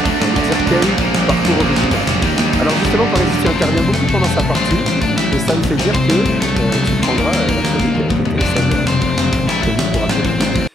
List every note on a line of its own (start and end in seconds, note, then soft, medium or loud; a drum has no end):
0.04 0.15 D2 medium
0.04 0.20 D3 loud
0.04 0.19 A3 loud
0.04 0.19 D4 loud
0.04 kick loud
0.04 open hi-hat medium
0.20 0.31 A2 loud
0.20 0.34 D3 medium
0.20 0.34 A3 medium
0.20 0.35 D4 medium
0.20 snare loud
0.35 0.56 D2 medium
0.35 0.50 D3 medium
0.35 0.50 A3 loud
0.35 0.49 D4 loud
0.35 kick loud
0.35 open hi-hat medium
0.51 0.65 D3 medium
0.51 0.66 A3 medium
0.51 0.66 D4 medium
0.51 snare loud
0.60 kick medium
0.66 0.77 C2 medium
0.66 0.81 D3 loud
0.66 0.82 A3 loud
0.66 0.82 D4 loud
0.66 kick loud
0.66 open hi-hat medium
0.82 0.93 A#1 medium
0.82 0.98 A#2 medium
0.82 0.98 F3 medium
0.82 0.98 A#3 medium
0.82 snare loud
0.98 1.08 A#1 medium
0.98 1.13 A#2 medium
0.98 1.14 F3 medium
0.98 1.14 A#3 loud
0.98 kick loud
0.98 open hi-hat medium
1.14 1.24 A#1 medium
1.14 1.30 A#2 medium
1.14 1.29 F3 medium
1.14 1.28 A#3 medium
1.14 snare loud
1.29 1.39 A#1 medium
1.29 1.44 A#2 medium
1.29 1.44 F3 loud
1.29 1.45 A#3 loud
1.29 kick loud
1.29 open hi-hat medium
1.45 1.55 F2 medium
1.45 1.61 A#2 medium
1.45 1.60 F3 loud
1.45 1.59 A#3 medium
1.45 snare loud
1.60 1.80 A#1 medium
1.60 1.75 A#2 medium
1.60 1.76 F3 medium
1.60 1.76 A#3 loud
1.60 kick loud
1.60 open hi-hat medium
1.76 1.91 A#2 medium
1.76 1.91 F3 medium
1.76 1.90 A#3 medium
1.76 snare loud
1.84 kick medium
1.91 2.01 G1 loud
1.91 2.05 A#2 medium
1.91 2.06 F3 loud
1.91 2.06 A#3 loud
1.91 kick loud
1.91 open hi-hat medium
2.07 2.17 F1 medium
2.07 2.21 A#2 medium
2.07 2.21 F3 medium
2.07 2.21 A#3 medium
2.07 snare loud
2.22 2.32 D#2 loud
2.22 2.36 D#3 medium
2.22 2.36 A#3 medium
2.22 2.36 D#4 loud
2.22 kick loud
2.22 open hi-hat medium
2.37 2.48 D#2 medium
2.37 2.51 D#3 medium
2.37 2.51 A#3 medium
2.37 2.52 D#4 medium
2.37 snare loud
2.52 2.63 D#2 medium
2.52 2.67 D#3 loud
2.52 2.67 A#3 loud
2.52 2.67 D#4 loud
2.52 kick loud
2.52 open hi-hat medium
2.68 2.78 A#2 medium
2.68 2.83 D#3 medium
2.68 2.83 A#3 medium
2.68 2.83 D#4 medium
2.68 snare loud
2.83 3.04 G1 medium
2.83 2.99 G2 medium
2.83 2.98 D3 loud
2.83 2.98 G3 loud
2.83 kick medium
2.83 snare medium
2.99 3.12 G2 medium
2.99 3.14 D3 medium
2.99 3.14 G3 loud
3.14 3.25 F1 medium
3.14 3.30 G2 medium
3.14 3.29 D3 loud
3.14 3.29 G3 loud
3.14 kick loud
3.14 snare loud
3.30 3.46 E1 medium
3.30 3.45 G2 medium
3.30 3.45 D3 medium
3.30 3.45 G3 medium
3.30 snare medium
3.45 3.60 F1 loud
3.45 3.60 F2 medium
3.45 3.60 C3 medium
3.45 3.61 F3 loud
3.45 3.90 C4 medium
3.45 3.93 C5 medium
3.45 kick loud
3.45 open hi-hat soft
3.61 3.76 F1 medium
3.61 3.75 F2 medium
3.61 3.75 C3 medium
3.61 snare loud
3.77 3.91 D2 medium
3.77 3.90 F2 medium
3.77 3.91 C3 medium
3.77 kick loud
3.77 open hi-hat medium
3.91 4.07 F1 medium
3.91 4.06 F2 medium
3.91 4.06 C3 medium
3.91 4.07 A3 medium
3.91 4.08 A4 medium
3.91 snare medium
4.08 4.23 F1 medium
4.08 4.21 F2 medium
4.08 4.21 C3 medium
4.08 4.51 A3 medium
4.08 4.56 A4 medium
4.08 kick loud
4.08 open hi-hat medium
4.22 4.39 F1 medium
4.22 4.37 F2 medium
4.22 4.37 C3 medium
4.22 snare loud
4.38 4.54 G#1 medium
4.38 4.52 F2 medium
4.38 4.52 C3 medium
4.38 kick loud
4.38 open hi-hat medium
4.54 4.70 A1 medium
4.54 4.69 A2 medium
4.54 4.69 E3 medium
4.54 4.69 A3 medium
4.54 4.69 C4 medium
4.54 4.70 C5 medium
4.54 snare loud
4.70 4.85 A1 medium
4.70 4.84 A2 medium
4.70 4.84 E3 medium
4.70 5.00 C4 medium
4.70 5.00 C5 medium
4.70 kick loud
4.70 open hi-hat medium
4.86 5.01 A1 medium
4.86 5.00 A2 medium
4.86 5.00 E3 medium
4.86 snare loud
5.01 5.16 A1 medium
5.01 5.15 A2 medium
5.01 5.16 E3 medium
5.01 5.16 D4 medium
5.01 5.16 D5 medium
5.01 kick loud
5.01 open hi-hat medium
5.17 5.32 A1 medium
5.17 5.31 A2 medium
5.17 5.31 E3 medium
5.17 5.46 E4 medium
5.17 5.46 E5 medium
5.17 snare loud
5.32 5.47 A1 medium
5.32 5.46 A2 medium
5.32 5.46 E3 medium
5.32 kick loud
5.32 open hi-hat medium
5.47 5.62 A1 medium
5.47 5.61 A2 medium
5.47 5.61 E3 medium
5.47 snare loud
5.63 5.78 A1 medium
5.63 5.77 A2 medium
5.63 5.77 E3 medium
5.63 kick loud
5.63 open hi-hat medium
5.78 5.94 C2 medium
5.78 5.92 C3 medium
5.78 5.93 G3 medium
5.78 5.93 C4 medium
5.78 snare loud
5.94 6.09 C2 loud
5.94 6.08 C3 medium
5.94 6.08 G3 medium
5.94 6.38 C4 medium
5.94 6.40 C5 loud
5.94 kick loud
5.94 open hi-hat soft
6.09 6.25 C2 medium
6.09 6.23 C3 medium
6.09 6.23 G3 medium
6.09 snare loud
6.25 6.40 A2 medium
6.25 6.39 C3 medium
6.25 6.39 G3 medium
6.25 kick loud
6.25 open hi-hat medium
6.40 6.56 C2 medium
6.40 6.54 C3 medium
6.40 6.54 G3 medium
6.40 6.55 A3 medium
6.40 6.55 A4 medium
6.40 snare loud
6.56 6.71 C2 medium
6.56 6.70 C3 medium
6.56 6.70 G3 medium
6.56 6.99 A3 medium
6.56 7.02 A4 medium
6.56 kick loud
6.56 open hi-hat medium
6.71 6.86 C2 medium
6.71 6.85 C3 medium
6.71 6.85 G3 medium
6.71 snare loud
6.86 7.02 C2 medium
6.86 7.00 C3 medium
6.86 7.01 G3 medium
6.86 kick loud
6.86 open hi-hat medium
7.02 7.17 D#2 medium
7.02 7.16 D#3 medium
7.02 7.17 A#3 medium
7.02 7.16 C4 medium
7.02 7.17 D#4 medium
7.02 7.17 C5 loud
7.02 snare loud
7.17 7.33 D#2 loud
7.17 7.31 D#3 medium
7.17 7.46 A#3 medium
7.17 7.31 A#3 medium
7.17 7.47 A#4 medium
7.17 kick loud
7.17 open hi-hat medium
7.33 7.48 D#2 medium
7.33 7.47 D#3 medium
7.33 7.47 A#3 medium
7.33 snare loud
7.48 7.62 D#2 medium
7.48 7.62 D#3 medium
7.48 8.06 A#3 medium
7.48 7.62 A#3 medium
7.48 8.06 A#4 medium
7.48 kick loud
7.48 open hi-hat medium
7.63 7.78 D#2 medium
7.63 7.77 D#3 medium
7.63 7.78 A#3 medium
7.63 snare loud
7.78 7.94 D#2 medium
7.78 7.93 D#3 medium
7.78 7.93 A#3 medium
7.78 kick loud
7.78 snare medium
7.94 8.09 D#2 medium
7.94 8.07 D#3 medium
7.94 8.08 A#3 medium
7.94 high tom medium
8.08 8.25 D#2 medium
8.08 8.23 D#3 medium
8.08 8.23 A#3 medium
8.08 kick loud
8.08 mid tom medium
8.25 8.40 D#2 medium
8.25 8.39 D#3 medium
8.25 8.39 A#3 medium
8.25 floor tom medium
8.39 8.55 F1 medium
8.39 8.54 F2 medium
8.39 8.54 C3 medium
8.39 8.55 F3 medium
8.39 8.82 D4 medium
8.39 8.87 D5 medium
8.39 kick loud
8.39 open hi-hat medium
8.55 8.70 F1 medium
8.55 8.70 F2 medium
8.55 8.70 C3 medium
8.55 snare loud
8.71 8.85 D2 medium
8.71 8.85 F2 medium
8.71 8.85 C3 medium
8.71 kick loud
8.71 open hi-hat medium
8.86 9.01 F1 medium
8.86 9.00 F2 medium
8.86 9.00 C3 medium
8.86 9.02 C4 medium
8.86 9.01 C5 medium
8.86 snare loud
9.01 9.16 F1 medium
9.01 9.16 F2 medium
9.01 9.16 C3 medium
9.01 9.45 C4 medium
9.01 9.45 C5 medium
9.01 kick loud
9.01 open hi-hat medium
9.17 9.32 F1 medium
9.17 9.30 F2 medium
9.17 9.30 C3 medium
9.17 snare loud
9.31 9.47 G#1 medium
9.31 9.46 F2 medium
9.31 9.46 C3 medium
9.31 kick loud
9.31 open hi-hat medium
9.47 9.63 A1 medium
9.47 9.62 A2 medium
9.47 9.62 E3 medium
9.47 9.62 A3 medium
9.47 9.62 E4 medium
9.47 9.61 E5 medium
9.47 snare loud
9.62 9.78 A1 medium
9.62 9.76 A2 medium
9.62 9.77 E3 medium
9.62 10.06 E4 medium
9.62 10.10 E5 loud
9.62 kick loud
9.62 open hi-hat medium
9.77 9.93 A1 medium
9.77 9.92 A2 medium
9.77 9.92 E3 medium
9.77 snare loud
9.94 10.07 A1 medium
9.94 10.08 A2 medium
9.94 10.08 E3 medium
9.94 kick loud
9.94 open hi-hat medium
10.08 10.23 A1 medium
10.08 10.23 A2 medium
10.08 10.23 E3 medium
10.08 10.24 C4 medium
10.08 10.25 C5 medium
10.08 snare loud
10.24 10.38 A1 medium
10.24 10.38 A2 medium
10.24 10.38 E3 medium
10.24 10.68 C4 medium
10.24 10.68 C5 medium
10.24 kick loud
10.24 open hi-hat medium
10.38 10.54 A1 medium
10.38 10.53 A2 medium
10.38 10.54 E3 medium
10.38 snare loud
10.55 10.68 A1 medium
10.55 10.68 A2 medium
10.55 10.68 E3 medium
10.55 kick loud
10.55 open hi-hat medium